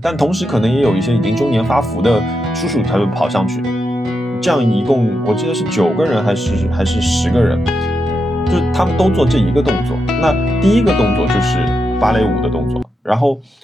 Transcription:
<<
  \new Staff \with { instrumentName = "Clean electric guitar" } { \time 4/4 \key e \major \tempo 4 = 75 r1 | r1 | r4. gis'2~ gis'8 | fis'8 e'4 dis'8 fis'4. r8 | }
  \new Staff \with { instrumentName = "Steel-string acoustic guitar" } { \clef bass \time 4/4 \key e \major e,8 gis8 e8 e'8 e,8 b8 e8 b,8 | b,8 b8 fis8 fis'8 b,8 dis'8 fis8 b8 | e,8 b8 e8 gis'8 e,8 b8 e8 b,8 | b,8 b8 fis8 fis'8 b,8 b8 fis4 | }
  \new Staff \with { instrumentName = "Fretless electric bass" } { \clef bass \time 4/4 \key e \major r1 | r1 | e,,8. e,,8. e,,4 e,,4 b,,8~ | b,,8. b,,8. b,,4 b,,4. | }
>>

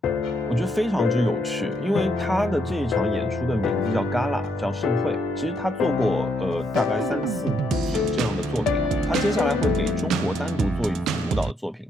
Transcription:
<<
  \new Staff \with { instrumentName = "Grand piano" } { \time 4/4 \key d \dorian \tempo 4 = 125 <d' f' a' c''>4. r8 <d' f' a' b' c''>4. r8 | <e' f' a' c''>4. r8 <e' f' a' c''>4. <d' f' g' b'>8~ | <d' f' g' b'>4 r4 <d' f' g' a'>4. r8 | <c' e' g' c''>4. r8 <c' e' g' d''>4. r8 |
r8 <a a'>4. <d' d''>4 <c' c''>8 <b b'>8 | a'2 r2 | }
  \new Staff \with { instrumentName = "Grand piano" } { \clef bass \time 4/4 \key d \dorian <d, d>1 | <f,, f,>2.~ <f,, f,>8 <g,, g,>8~ | <g,, g,>2.~ <g,, g,>8 r8 | <c, c>1 |
<f c' e'>8 r4. <f c' e'>8 r4. | <g a e'>4. r2 r8 | }
  \new Staff \with { instrumentName = "Picked electric bass" } { \clef bass \time 4/4 \key d \dorian r1 | r1 | r1 | r1 |
d,8 d,8 d,8 d,8 d,8 d,8 d,8 d,8 | f,8 f,8 f,8 f,8 f,8 f,8 f,8 g,,8 | }
  \new DrumStaff \with { instrumentName = "Drums" } \drummode { \time 4/4 r4 r4 r4 r4 | r4 r4 r4 r4 | r4 r4 r4 r4 | r4 r4 sn8 tommh16 tommh16 toml8 tomfh16 tomfh16 |
<cymc hh bd>16 hh16 hh16 hh16 <hc hh sn>8 hh16 hh16 <hh bd>8 <hh bd>16 hh16 <hc hh sn>8 hh16 hh16 | <hh bd>16 hh16 hh16 hh16 <hc hh sn>8 hh16 hh16 <hh bd>8 hh16 hh16 <hc hh sn>8 <hh bd>16 hh16 | }
>>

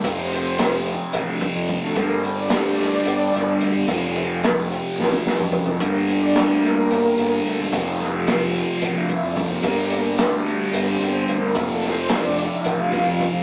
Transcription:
<<
  \new Staff \with { instrumentName = "String machine" } { \time 7/8 \key f \mixolydian \tempo 4 = 109 c''4. r4. a'8 | bes'16 c''16 d''8 c''16 d''2~ d''16~ | d''16 r2 r8. a'8 | bes'16 c''16 d''8 c''16 bes'2~ bes'16~ |
bes'16 r4 r16 c''16 d''16 e''16 f''16 e''16 d''16 c''16 bes'16~ | bes'16 d''16 bes'16 d''8 r8. c''4 bes'8 | a'8 c''8 d''8 e''8 f''4 r8 | }
  \new Staff \with { instrumentName = "Distorted electric guitar" } { \clef bass \time 7/8 \key f \mixolydian <f, c f>2.~ <f, c f>8 | <g, d g>2.~ <g, d g>8 | <f, c f>2.~ <f, c f>8 | <g, d g>2.~ <g, d g>8 |
<f, c f>2.~ <f, c f>8 | <g, d g>2.~ <g, d g>8 | <f, c f>2.~ <f, c f>8 | }
  \new Staff \with { instrumentName = "Fingered electric bass" } { \clef bass \time 7/8 \key f \mixolydian f,,4~ f,,16 f,,8 r16 a,,16 d,16 r16 f,8 d,16 | g,,4~ g,,16 d,8. g,,8 g,,8 d,16 g,,16 | f,,4~ f,,16 f,,8 r16 a,,16 d,16 r16 f,8 f,16 | g,,4~ g,,16 d,8. g,,8 g,,8 d,16 e,,16 |
f,,4~ f,,16 f,,8 r16 a,,16 d,16 r16 f,8 fis,,16 | g,,4~ g,,16 d,8. g,,8 g,,8 d,16 d,16 | f,,4~ f,,16 f,,8 r16 a,,16 d,16 r16 f,8 f,16 | }
  \new DrumStaff \with { instrumentName = "Drums" } \drummode { \time 7/8 <hh bd>8 hh8 <hh sn>8 hh8 hh8 <hh bd>8 <hh bd>8 | <hh bd>8 hh8 <hh sn>8 <hh sn>8 hh8 <hh sn>8 hh8 | <hh bd>8 hh8 <hh sn>8 hh8 sn16 tommh16 sn16 toml16 tomfh16 tomfh16 | <hh bd>8 hh8 <hh sn>8 <hh sn>8 hh8 hh8 hh8 |
<hh bd>8 <hh sn>8 <hh sn>8 hh8 hh8 <hh bd>8 <hh bd>8 | <hh bd>8 hh8 <hh sn>8 hh8 hh8 hh8 hh8 | <hh bd>8 <hh sn>8 <hh sn>8 hh8 hh8 <hh bd sn>8 <hh bd>8 | }
>>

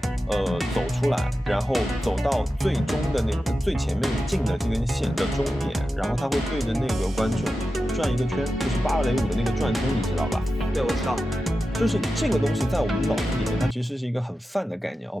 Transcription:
<<
  \new Staff \with { instrumentName = "String machine" } { \time 4/4 \key fis \minor \tempo 4 = 105 << { r1 | r1 | r1 | <a fis'>1~ |
<a fis'>1 | <a e'>1 | } \\ { r1 | r1 | r1 | cis'1~ |
cis'1~ | cis'1 | } >> }
  \new Staff \with { instrumentName = "Synth arpeggio sound" } { \time 4/4 \key fis \minor r1 | r1 | r1 | fis8 a8 cis'8 fis'8 fis8 a8 fis8 a8 |
cis'8 fis'8 fis8 a8 fis8 a8 cis'8 fis'8 | e8 a8 e8 a8 cis'8 e'8 e8 a8 | }
  \new Staff \with { instrumentName = "Clean electric guitar" } { \clef bass \time 4/4 \key fis \minor b16 r16 b16 r16 fis'16 b16 r16 d'16 b16 r16 b16 r16 fis'16 b16 r16 d'16 | cis16 r16 cis16 r16 gis16 cis16 r16 e16 cis16 r16 cis16 r16 gis16 cis16 r16 e16 | cis16 r16 cis16 r16 gis16 cis16 r16 e16 cis16 r16 gis16 e16 e16 gis16 r16 cis16 | fis16 r16 fis16 r16 cis'16 fis16 r16 a16 fis16 r16 fis16 r16 cis'16 fis16 r16 a16 |
fis16 r16 fis16 r16 cis'16 fis16 r16 a16 fis16 r16 fis16 r16 cis'16 fis16 r16 a16 | a16 r16 a16 r16 e'16 a16 r16 cis'16 a16 r16 a16 r16 e'16 a16 r16 cis'16 | }
  \new Staff \with { instrumentName = "Analog synth bass" } { \clef bass \time 4/4 \key fis \minor b,,8 b,,8 b,,8 b,,8 b,,8 b,,8 b,,8 b,,8 | cis,8 cis,8 cis,8 cis,8 cis,8 cis,8 cis,8 cis,8 | cis,8 cis,8 cis,8 cis,8 cis,8 gis,,8 cis,8 gis,,8 | fis,,8 fis,,8 fis,,8 fis,,8 fis,,8 fis,,8 fis,,8 fis,,8 |
fis,,8 fis,,8 fis,,8 fis,,8 fis,,8 fis,,8 fis,,8 fis,,8 | a,,8 a,,8 a,,8 a,,8 a,,8 a,,8 a,,8 a,,8 | }
  \new DrumStaff \with { instrumentName = "Drums" } \drummode { \time 4/4 <hh bd>16 hh16 hh16 <hh toml>16 <hh bd sn>16 hh16 hh16 hh16 <hh bd>16 hh8 hh16 <hh bd sn>16 hh16 hh16 hh16 | <hh bd>16 hh16 hh16 <hh toml>16 <hh bd sn>16 hh16 hh16 hh16 <hh bd>16 hh8 hh16 <hh bd sn>16 hh16 hh16 hh16 | <hh bd>16 hh16 hh16 <hh toml>16 <hh bd sn>16 hh16 <hh sn>16 hh16 <hh bd>16 hh16 hh16 hh16 <hh bd sn>16 hh16 hh16 hh16 | <cymc hh bd>16 hh16 hh16 <hh toml>16 <hh bd sn>16 hh16 hh16 hh16 <hh bd>16 hh8 hh16 <hh bd sn>16 hh16 hh16 hh16 |
<hh bd>16 hh16 hh16 <hh toml>16 <hh bd sn>16 hh16 hh16 hh16 <hh bd>16 hh8 hh16 <hh bd sn>16 hh16 hh16 hh16 | <hh bd>16 hh16 hh16 <hh toml>16 <hh bd sn>16 hh16 hh16 hh16 <hh bd>16 hh8 hh16 <hh bd sn>16 hh16 hh16 hh16 | }
>>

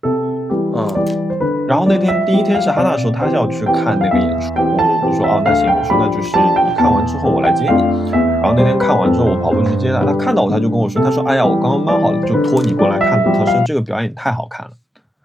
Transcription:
<<
  \new Staff \with { instrumentName = "Grand piano" } { \time 3/4 \key c \major \tempo 4 = 133 a'4 g'4 d''8. c''16 | b'4 d''8 e''4 f''8 | d''4 c''4 g''8. f''16 | e''4 g''8 a''4 e''8 |
f''8 g''8 b''4 a''8 g''8 | a''4. g''8 f''8 r8 | e''8. d''16 c''8 b'8 a'8 c''8 | c''4 b'4. r8 |
a'4 g'4 d''8. c''16 | b'4 d''8 e''4 f''8 | }
  \new Staff \with { instrumentName = "Grand piano" } { \clef bass \time 3/4 \key c \major c4 <e g>4 <e g g'>4 | d4 <f g g'>4 <f g g'>4 | c4 <e c' g'>4 <e c' g'>4 | e,4 <e c' g'>4 <e c' g'>4 |
d,4 <f d' g'>4 <f d' g'>4 | e,4 <e c' g'>4 <f, a d' f'>4 | e,4 <g c' g'>4 <f, f c'>4 | g,4 <d g g'>4 <d g g'>4 |
c4 <e g>4 <e g g'>4 | d4 <f g g'>4 <f g g'>4 | }
>>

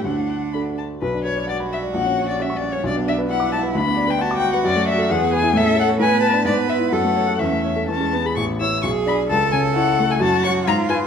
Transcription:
<<
  \new Staff \with { instrumentName = "Violin" } { \time 2/4 \key d \major \tempo 4 = 132 fis''4 b''8 a''8 | \key b \minor b'8 cis''8 d''8 e''8 | fis''8. d''16 \tuplet 3/2 { e''8 d''8 cis''8 } | d''8 e''8 fis''8 a''8 |
b''8. g''16 \tuplet 3/2 { a''8 g''8 fis''8 } | \key a \major d''8 e''8 fis''8 gis''8 | e''8 fis''8 gis''8 a''8 | d''8 e''8 fis''4 |
e''4 a''8. b''16 | cis'''8 e'''8 cis'''8 b''8 | a''8 gis''8 fis''8. gis''16 | a''8 cis'''8 bes''8 aes''8 | }
  \new Staff \with { instrumentName = "Cello" } { \time 2/4 \key d \major d'4. r8 | \key b \minor r4 fis'4~ | fis'4 cis'4 | d'4 e'4 |
d'4 fis'4~ | \key a \major fis'4 gis'4 | a'4 b'4 | b'4 a'4 |
cis'4 cis'8 b8 | r4 gis'4 | a'2 | fis'4 f'4 | }
  \new Staff \with { instrumentName = "Grand piano" } { \time 2/4 \key d \major d,4 <d' fis' a'>4 | \key b \minor b,,16 d'16 b'16 d''16 fis''16 b''16 fis''16 d''16 | ais,,16 cis'16 cis''16 fis'16 fis''16 cis'''16 fis''16 cis''16 | b,,16 b16 d''16 b'16 fis''16 d'''16 fis''16 b'16 |
d,16 b16 d''16 b'16 fis''16 d'''16 fis''16 b'16 | \key a \major fis,16 a16 d''16 a'16 e,16 b16 b'16 e'16 | a,16 cis'16 a'16 cis''16 a,16 b16 b'16 d'16 | gis,16 b16 b'16 e'16 fis,16 a16 cis''16 a'16 |
e,16 a16 cis''16 a'16 e,16 gis16 b'16 gis'16 | a,,8 <e' cis''>8 b,,8 <d' d''>8 | cis,8 cis8 <e' cis''>8 a8 | fis,8 <fis' cis''>8 aes,8 <f' ces''>8 | }
>>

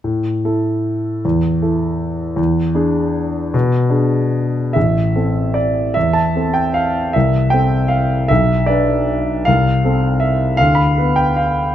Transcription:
\new Staff \with { instrumentName = "Grand piano" } { \time 3/4 \key a \minor \tempo 4 = 153 << { r2. | r2. | r2. | r2. |
e''2 d''4 | e''8 a''4 g''8 f''4 | e''4 g''4 f''4 | e''4 d''2 |
f''2 e''4 | f''8 b''4 g''8 f''4 | } \\ { a,4 <e' a'>2 | e,4 <e' a'>2 | e,4 <d' gis'>2 | b,4 <d' gis'>2 |
a,,4 <c' a'>2 | e,4 <c' a'>2 | c,4 <c' a'>2 | b,,4 <d' b'>2 |
c,4 <c' a'>2 | d,4 <b b'>2 | } >> }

